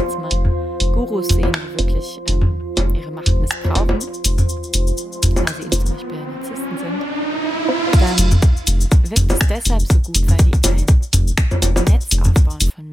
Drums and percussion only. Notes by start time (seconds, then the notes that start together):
0.31 open hi-hat
0.45 mid tom
0.80 open hi-hat
1.29 mid tom, open hi-hat
1.43 low bongo
1.54 finger snap
1.79 open hi-hat
2.28 open hi-hat
2.41 mid tom
2.77 open hi-hat, low bongo
3.26 mid tom, open hi-hat
3.51 finger snap
3.64 mid tom, low bongo
3.75 open hi-hat, low bongo
3.89 low bongo
4.01 cabasa
4.14 cabasa
4.24 open hi-hat, cabasa
4.38 mid tom, cabasa
4.49 cabasa
4.63 cabasa
4.74 open hi-hat, cabasa
4.87 cabasa
4.97 cabasa
5.12 cabasa
5.23 mid tom, open hi-hat, cabasa
5.36 low bongo, cabasa
5.47 finger snap, cabasa
5.61 cabasa
5.72 open hi-hat, cabasa
5.86 cabasa
7.93 kick, crash, cabasa
8.07 cabasa
8.18 open hi-hat, cabasa
8.31 mid tom, cabasa
8.42 kick, cabasa
8.57 cabasa
8.67 open hi-hat, cabasa
8.81 cabasa
8.91 kick, cabasa
9.05 cabasa
9.16 mid tom, open hi-hat, cabasa
9.30 low bongo, cabasa
9.41 finger snap, kick, cabasa
9.55 cabasa
9.65 open hi-hat, cabasa
9.79 cabasa
9.90 kick, cabasa
10.04 cabasa
10.14 open hi-hat, cabasa
10.28 mid tom, cabasa
10.39 kick, cabasa
10.53 kick, cabasa
10.63 open hi-hat, low bongo, cabasa
10.78 cabasa
10.88 kick, cabasa
11.03 cabasa
11.13 mid tom, open hi-hat, cabasa
11.28 cabasa
11.37 finger snap, kick, cabasa
11.51 mid tom, low bongo, cabasa
11.62 open hi-hat, low bongo, cabasa
11.76 low bongo, cabasa
11.87 kick, cabasa
12.01 cabasa
12.11 open hi-hat, cabasa
12.24 mid tom, cabasa
12.36 kick, cabasa
12.50 cabasa
12.60 open hi-hat, cabasa